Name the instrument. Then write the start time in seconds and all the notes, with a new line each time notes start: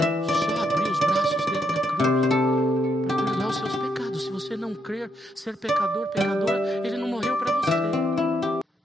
guzheng
Already playing: D3 C5 D5
0.00 E3 E5
0.28 D5
0.34 D5
0.41 D5
0.49 D5
0.56 D5
0.63 D5
0.70 D5
0.77 D5
0.85 D5
1.01 D5
1.08 D5
1.15 D5
1.24 D5
1.31 D5
1.39 D5
1.47 D5
1.54 D5
1.62 D5
1.69 D5
1.76 D5
1.83 D5
1.99 C3
2.04 C5
2.23 C5
2.31 A4
3.09 G4
3.18 G4
3.27 G4
3.33 G4
3.40 G4
3.49 G4
3.56 G4
3.65 G4
3.73 G4
5.69 D5
6.17 G3 G5
6.47 E5
7.23 D5
7.47 D5
7.63 E3 G5
7.71 E5
7.93 C4
8.17 E4
8.42 G4